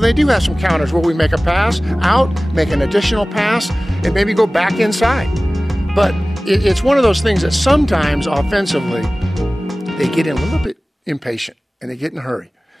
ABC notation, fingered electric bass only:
X:1
M:4/4
L:1/16
Q:"Swing 16ths" 1/4=90
K:Ebm
V:1 name="Fingered electric bass" clef=bass
E,,6 z G,, E,, E,,6- E,, | E,, z6 G,, B,,, z4 z E,,2- | E,,6 z G,, z2 E,,6 | E,, z6 G,, B,,, z4 z E,,2 |]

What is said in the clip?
They do have some counters where we make a pass out, make an additional pass, and maybe go back inside. But it, it's one of those things that sometimes offensively they get in a little bit impatient and they get in a hurry.